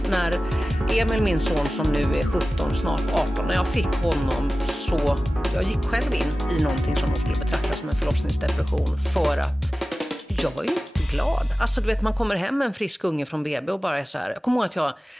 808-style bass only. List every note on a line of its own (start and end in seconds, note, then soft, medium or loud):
0.00 0.79 F#1 loud
0.80 1.64 F#1 medium
1.84 2.01 E1 medium
2.03 3.83 F#1 loud
3.84 4.67 F#1 medium
4.88 5.05 E1 medium
5.07 6.86 G#1 loud
6.88 7.71 G#1 medium
7.92 8.09 F#1 medium
8.11 9.61 C#2 loud
10.95 12.24 F#1 loud